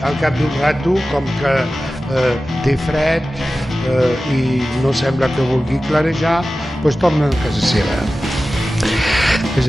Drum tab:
HH |--------|--------|--------|--------|
SD |--------|--------|--------|--------|
BD |--------|--------|--------|--------|

HH |--------|--------|o-o-o-o-|o-o-o-o-|
SD |--------|--------|--o---o-|--o---o-|
BD |--------|--------|o--ooo-o|o--ooo-o|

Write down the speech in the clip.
al cap d'un rato, com que eh, té fred eh, i no sembla que vulgui clarejar, doncs torna a casa seva. És